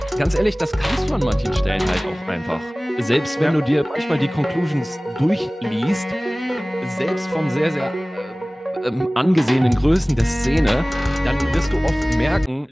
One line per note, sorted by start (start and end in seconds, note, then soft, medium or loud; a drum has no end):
0.01 0.07 C#5 medium
0.01 closed hi-hat soft
0.08 cross-stick medium
0.08 closed hi-hat soft
0.12 0.19 F#4 medium
0.12 closed hi-hat medium
0.16 closed hi-hat soft
0.25 kick loud
0.25 closed hi-hat soft
0.36 0.40 B4 medium
0.36 closed hi-hat medium
0.60 0.67 A#4 medium
0.60 closed hi-hat medium
0.73 kick loud
0.73 cross-stick medium
0.73 closed hi-hat soft
0.84 1.55 F#1 medium
0.84 0.91 C#5 medium
0.84 clap loud
0.88 clap medium
0.92 clap medium
0.97 1.03 F#4 medium
0.97 closed hi-hat soft
1.08 closed hi-hat medium
1.21 1.25 B4 medium
1.21 closed hi-hat soft
1.32 1.36 C#5 medium
1.32 kick loud
1.32 closed hi-hat medium
1.45 1.53 F#4 medium
1.45 cross-stick soft
1.45 closed hi-hat medium
1.48 cross-stick soft
1.50 cross-stick soft
1.52 cross-stick soft
1.54 1.81 F#1 medium
1.54 1.66 C#5 medium
1.54 kick loud
1.54 cross-stick soft
1.54 closed hi-hat medium
1.69 1.73 F#5 medium
1.80 1.98 G#1 loud
1.80 2.06 G#3 medium
1.80 1.84 F#4 medium
1.80 clap medium
1.80 closed hi-hat medium
1.87 clap medium
1.87 closed hi-hat medium
1.93 clap medium
1.93 closed hi-hat medium
1.99 closed hi-hat medium
2.04 2.29 F#3 medium
2.04 2.11 F#4 medium
2.04 8.76 A#4 medium
2.04 8.76 F#5 medium
2.28 2.75 A#3 medium
2.28 2.32 A#4 medium
2.52 2.59 A#4 medium
2.52 cross-stick soft
2.76 3.01 B3 medium
2.76 2.83 C#5 medium
2.89 2.95 F#4 medium
3.00 3.72 C#4 medium
3.13 3.17 A#4 medium
3.13 cross-stick medium
3.37 3.43 A#4 medium
3.61 3.67 C#5 medium
3.72 3.79 F#4 medium
3.85 cross-stick soft
3.96 4.21 A#3 loud
3.96 4.00 A#4 medium
4.20 4.45 F#3 medium
4.20 4.27 A#4 medium
4.44 4.92 F3 medium
4.44 4.51 C#5 medium
4.44 cross-stick medium
4.57 4.63 F#4 medium
4.81 4.85 A#4 medium
5.05 5.11 A#4 medium
5.16 cross-stick soft
5.29 5.35 C#5 medium
5.40 5.47 F#4 medium
5.64 5.75 G#3 medium
5.64 5.68 A#4 medium
5.83 cross-stick medium
5.88 6.14 F#3 medium
5.88 5.95 A#4 medium
6.12 6.38 A#3 medium
6.12 6.19 C#5 medium
6.25 6.31 F#4 medium
6.36 6.62 B3 loud
6.49 6.53 B4 medium
6.49 cross-stick soft
6.52 cross-stick soft
6.55 cross-stick soft
6.57 8.76 F#3 loud
6.57 cross-stick soft
6.73 6.79 A#4 medium
6.97 7.03 C#5 medium
7.08 7.15 F#4 medium
7.08 cross-stick medium
7.32 7.36 B4 medium
7.56 7.63 A#4 medium
7.80 7.87 C#5 medium
7.80 cross-stick soft
7.83 cross-stick soft
7.87 cross-stick soft
7.90 cross-stick soft
7.93 7.99 F#4 medium
7.93 cross-stick soft
7.96 cross-stick soft
7.99 cross-stick soft
8.01 cross-stick soft
8.17 8.21 B4 medium
8.41 8.47 A#4 medium
8.65 8.71 C#5 medium
8.76 8.83 F#4 medium
9.00 9.10 F#4 loud
9.24 9.28 F#3 loud
9.38 snare soft
9.48 9.52 F#4 loud
9.48 snare medium
9.61 9.67 F#5 medium
9.61 mid tom medium
9.72 10.88 F#1 loud
9.72 12.46 A#4 medium
9.72 12.46 A#5 medium
9.72 kick loud
9.72 closed hi-hat medium
9.96 closed hi-hat medium
10.09 closed hi-hat medium
10.20 10.70 A#3 medium
10.20 kick loud
10.20 closed hi-hat medium
10.44 closed hi-hat medium
10.57 kick loud
10.57 closed hi-hat medium
10.68 11.66 C#4 loud
10.68 clap loud
10.68 closed hi-hat medium
10.92 11.36 F#1 medium
10.92 cross-stick soft
10.92 closed hi-hat medium
10.92 struck metal soft
10.95 struck metal soft
10.99 cross-stick soft
10.99 struck metal medium
11.02 kick loud
11.02 cross-stick medium
11.02 closed hi-hat medium
11.02 struck metal medium
11.06 struck metal medium
11.08 struck metal medium
11.11 struck metal medium
11.13 closed hi-hat medium
11.13 struck metal medium
11.40 11.59 C#2 medium
11.40 cross-stick medium
11.40 closed hi-hat medium
11.53 kick loud
11.53 cross-stick medium
11.53 closed hi-hat medium
11.56 cross-stick medium
11.56 closed hi-hat soft
11.59 closed hi-hat soft
11.62 cross-stick medium
11.62 closed hi-hat soft
11.64 11.96 F#1 loud
11.64 12.46 D#4 loud
11.64 closed hi-hat medium
11.67 cross-stick soft
11.67 closed hi-hat soft
11.71 closed hi-hat soft
11.74 closed hi-hat soft
11.88 kick loud
11.88 closed hi-hat medium
12.02 12.46 A#1 medium
12.02 cross-stick soft
12.02 closed hi-hat medium
12.12 closed hi-hat medium
12.36 kick loud